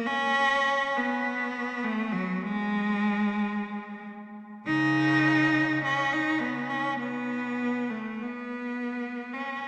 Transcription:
\new Staff \with { instrumentName = "Cello" } { \time 4/4 \key b \mixolydian \tempo 4 = 51 cis'8. b8. a16 fis16 gis4. r8 | <cis dis'>4 cis'16 dis'16 b16 cis'16 b8. a16 b8. cis'16 | }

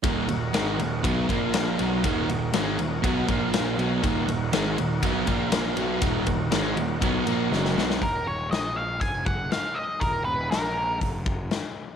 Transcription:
<<
  \new Staff \with { instrumentName = "Lead electric guitar" } { \time 4/4 \key ees \minor \tempo 4 = 120 r1 | r1 | r1 | r1 |
bes'8 des''8 ees''8 f''8 aes''8 ges''8 f''8 ees''8 | bes'8 ces''8 bes'4 r2 | }
  \new Staff \with { instrumentName = "Tonewheel organ" } { \time 4/4 \key ees \minor <ees' ges' bes' ges''>2~ <ees' ges' bes' ges''>8 <f' bes' f''>4 <ees' ges' bes' ges''>8~ | <ees' ges' bes' ges''>2~ <ees' ges' bes' ges''>8 <f' bes' f''>4 <ees' ges' bes' ges''>8~ | <ees' ges' bes' ges''>2~ <ees' ges' bes' ges''>8 <f' bes' f''>4 <ees' ges' bes' ges''>8~ | <ees' ges' bes' ges''>1 |
r1 | r1 | }
  \new Staff \with { instrumentName = "Distorted electric guitar" } { \clef bass \time 4/4 \key ees \minor <ees, bes, ees>8 <ees, bes,>8 <aes, ees aes>8 <ees, bes,>8 <ces ges ces'>8 <bes, f bes>4 <ces ges ces'>8 | <ees, bes, ees>8 <ees, bes,>8 <aes, ees aes>8 <ees, bes,>8 <ces ges ces'>8 <bes, f bes>4 <ces ges ces'>8 | <ees, bes, ees>8 <ees, bes,>8 <aes, ees aes>8 <ees, bes,>8 <ces ges ces'>8 <bes, f bes>4 <ces ges ces'>8 | <ees, bes, ees>8 <ees, bes,>8 <aes, ees aes>8 <ees, bes,>8 <ces ges ces'>8 <bes, f bes>8 <ges, des ges>8 <ces ges ces'>8 |
r1 | r1 | }
  \new Staff \with { instrumentName = "Overdriven electric guitar" } { \clef bass \time 4/4 \key ees \minor <ees, bes, ees>8 <ees, bes,>8 <aes, ees aes>8 <ees, bes,>8 <ces ges ces'>8 <bes, f bes>4 <ces ges ces'>8 | <ees, bes, ees>8 <ees, bes,>8 <aes, ees aes>8 <ees, bes,>8 <ces ges ces'>8 <bes, f bes>4 <ces ges ces'>8 | <ees, bes, ees>8 <ees, bes,>8 <aes, ees aes>8 <ees, bes,>8 <ces ges ces'>8 <bes, f bes>4 <ces ges ces'>8 | <ees, bes, ees>8 <ees, bes,>8 <aes, ees aes>8 <ees, bes,>8 <ces ges ces'>8 <bes, f bes>8 <ges, des ges>8 <ces ges ces'>8 |
r1 | r1 | }
  \new Staff \with { instrumentName = "Picked electric bass" } { \clef bass \time 4/4 \key ees \minor ees,,8 ees,,8 aes,,8 ees,,8 ces,8 bes,,4 ces,8 | ees,,8 ees,,8 aes,,8 ees,,8 ces,8 bes,,4 ces,8 | ees,,8 ees,,8 aes,,8 ees,,8 ces,8 bes,,4 ces,8 | ees,,8 ees,,8 aes,,8 ees,,8 ces,8 bes,,8 ges,,8 ces,8 |
ees,,8 ees,,8 bes,,4 f,,8 ges,,8 r4 | ees,,8 ees,,8 bes,,4 f,,8 ges,,8 r4 | }
  \new DrumStaff \with { instrumentName = "Drums" } \drummode { \time 4/4 <bd cymr>8 cymr8 <cymr sn>8 cymr8 <bd cymr>8 <bd cymr>8 <cymr sn>8 cymr8 | <bd cymr>8 cymr8 <cymr sn>8 cymr8 <bd cymr>8 <bd cymr>8 <cymr sn>8 cymr8 | <bd cymr>8 cymr8 <cymr sn>8 cymr8 <bd cymr>8 <bd cymr>8 <cymr sn>8 cymr8 | <bd cymr>8 <bd cymr>8 <cymr sn>8 cymr8 <bd cymr>8 cymr8 sn16 sn16 sn16 sn16 |
<hho bd>4 <hho sn>4 <hho bd>8 bd8 <hho sn>4 | <hho bd>4 <hho sn>4 <hho bd>8 bd8 <hho sn>4 | }
>>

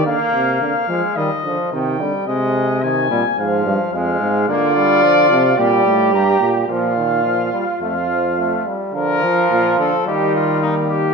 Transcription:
<<
  \new Staff \with { instrumentName = "Trumpet" } { \time 4/4 \key bes \mixolydian \tempo 4 = 108 f''4 f''4 ees''4 g''4 | ees''4 aes''4 f''4 f''4 | \key bes \major d''2 d''4 bes''8 r8 | f''2 f''4. r8 |
bes'4. a'8 g'8 f'8 ees'8 g'8 | }
  \new Staff \with { instrumentName = "Flugelhorn" } { \time 4/4 \key bes \mixolydian r1 | r1 | \key bes \major f'2 g'2 | f'2 f'4. r8 |
f'2 ees'4 bes4 | }
  \new Staff \with { instrumentName = "Trombone" } { \clef bass \time 4/4 \key bes \mixolydian bes4. aes8 g8 f8 ees8 g8 | aes4 ees8 g8 f4 aes4 | \key bes \major bes8 g8 f8 f8 g4. r8 | f8 ees8 f8 g8 a8 f8 a8 g8 |
f2 g2 | }
  \new Staff \with { instrumentName = "Euphonium" } { \clef bass \time 4/4 \key bes \mixolydian d8 c8 d8 f8 ees8 d8 c8 d8 | c4. bes,8 aes,8 g,8 f,8 aes,8 | \key bes \major d4. c8 bes,8 a,8 g,8 bes,8 | bes,4. r8 f,4. r8 |
d8 f8 bes,8 d8 ees2 | }
>>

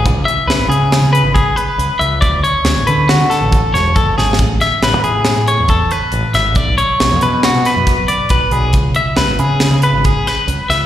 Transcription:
<<
  \new Staff \with { instrumentName = "Clean electric guitar" } { \time 5/4 \key cis \phrygian \tempo 4 = 138 r8 e''8 b'8 gis'4 b'8 gis'8 b'4 e''8 | d''8 cis''4 b'8 fis'8 a'4 cis''8 a'8 gis'8 | r8 e''8 b'8 gis'4 cis''8 a'8 b'4 e''8 | d''8 cis''4 b'8 fis'8 b'4 d''8 b'8 gis'8 |
r8 e''8 b'8 gis'4 b'8 gis'8 b'4 e''8 | }
  \new Staff \with { instrumentName = "Picked electric bass" } { \clef bass \time 5/4 \key cis \phrygian cis,8 r8 cis,16 gis,,16 cis8. cis8 gis,,8 r8. cis,16 r16 cis,8 | d,8 r8 d,16 a,,16 d8. d8 a,,8 r16 e,,8 fis,,8 gis,,8 | a,,8 r8 a,,16 e,16 a,8. a,8 e,8 r8. a,,16 r16 gis,,8 | b,,8 r8 b,,16 fis,16 b,8. b,8 fis,8 r8. b,,16 r16 b,,8 |
cis,8 r8 cis,16 gis,,16 cis8. cis8 gis,,8 r8. cis,16 r16 cis,8 | }
  \new DrumStaff \with { instrumentName = "Drums" } \drummode { \time 5/4 <hh bd>8 hh8 <hh sn>8 hh8 <hh sn>8 hh8 <hh bd>8 hh8 hh8 hh8 | <hh bd>8 hh8 <hh sn>8 hh8 <hh sn>8 <hh sn>8 <hh bd>8 <hh sn>8 \tuplet 3/2 { <hh bd>16 r16 r16 sn16 r16 sn16 } | <hh bd>8 <hh sn>8 <hh sn>8 hh8 <hh sn>8 hh8 <hh bd>8 hh8 hh8 <hh sn>8 | <hh bd>8 hh8 <hh sn>8 hh8 <hh sn>8 <hh sn>8 <hh bd sn>8 hh8 <hh bd>8 hh8 |
<hh bd>8 hh8 <hh sn>8 hh8 <hh sn>8 hh8 <hh bd>8 <hh sn>8 hh8 <hh sn>8 | }
>>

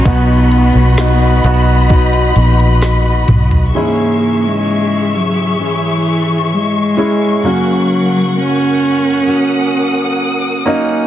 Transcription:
<<
  \new Staff \with { instrumentName = "String section" } { \time 4/4 \key cis \dorian \tempo 4 = 65 << { b''1 | cis'''1~ | cis'''2 dis'''2 | } \\ { <fis' dis''>1 | <gis' e''>1 | <ais' fis''>1 | } >> }
  \new Staff \with { instrumentName = "Grand piano" } { \time 4/4 \key cis \dorian <b dis' fis'>4 <b dis' fis'>8 <b dis' fis'>2 r8 | <gis cis' e'>2 r4. <gis cis' e'>8 | <ais cis' fis'>2 r4. <ais cis' dis'>8 | }
  \new Staff \with { instrumentName = "Grand piano" } { \clef bass \time 4/4 \key cis \dorian <b, fis>4. r2 r8 | gis,4. r2 r8 | cis4. r2 r8 | }
  \new Staff \with { instrumentName = "Steel-string acoustic guitar" } { \time 4/4 \key cis \dorian <b, fis b dis' fis'>2 <fis b dis' fis'>8 <b dis' fis'>4. | <cis e cis' e' gis'>2 <e cis' e' gis'>4. <cis' e' gis'>8 | <fis, cis fis ais cis' fis'>2 <fis ais cis' fis'>4. <fis ais cis' fis'>8 | }
  \new Staff \with { instrumentName = "Cello" } { \clef bass \time 4/4 \key cis \dorian b4. r2 r8 | ais8. gis8. fis8 e4 gis4 | fis4 cis'2~ cis'8 r8 | }
  \new Staff \with { instrumentName = "Fingered electric bass" } { \clef bass \time 4/4 \key cis \dorian b,,8. b,,8. b,,4 ais,,4 b,,8 | r1 | r1 | }
  \new DrumStaff \with { instrumentName = "Drums" } \drummode { \time 4/4 <hh bd>8 hh8 <hh sn>8 hh8 <hh bd>16 hh16 hh16 hh16 <hh sn>8 <hh toml>16 tomfh16 | r4 r4 r4 r4 | r4 r4 r4 r4 | }
>>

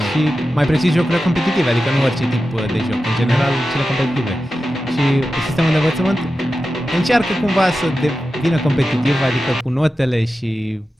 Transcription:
\new Staff \with { instrumentName = "Distorted electric guitar" } { \clef bass \time 4/4 \key c \lydian \tempo 4 = 125 <e, b,>16 <e, b,>16 <e, b,>16 <e, b,>8 <e, b,>16 <e, b,>16 <e, b,>16 <e, b,>16 <g, d>16 <e, b,>16 <f, c f>8 <e, b, e>8 <c g>16 | <e, b,>16 <e, b,>16 <e, b,>16 <e, b,>8 <e, b,>16 <e, b,>16 <e, b,>16 <e, b,>16 <g, d>16 <e, b,>16 <f, c f>8 <e, b, e>8 <c g>16 | <e, b,>16 <e, b,>16 <e, b,>16 <e, b,>8 <e, b,>16 <e, b,>16 <e, b,>16 <e, b,>16 <g, d>16 <e, b,>16 <e, b,>16 <ais, f>16 <e, b,>16 <e, b,>16 <g, d>16 | <e, b,>16 <e, b,>16 <e, b,>16 <e, b,>8 <e, b,>16 <e, b,>16 <e, b,>16 <e, b,>16 <g, d>16 <e, b,>16 <e, b,>16 <ais, f>16 <e, b,>16 <e, b,>16 <g, d>16 |
<e, b,>16 <e, b,>16 <e, b,>16 <e, b,>8 <e, b,>16 <e, b,>16 <e, b,>16 <e, b,>16 <g, d>16 <e, b,>16 <f, c f>8 <e, b, e>8 <c g>16 | }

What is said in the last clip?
Și mai precis jocurile competitive, adică nu orice tip uh, de joc, în general Mhm. cele competitive. Și sistemul de învățământ încearcă cumva să devină competitiv, adică cu notele și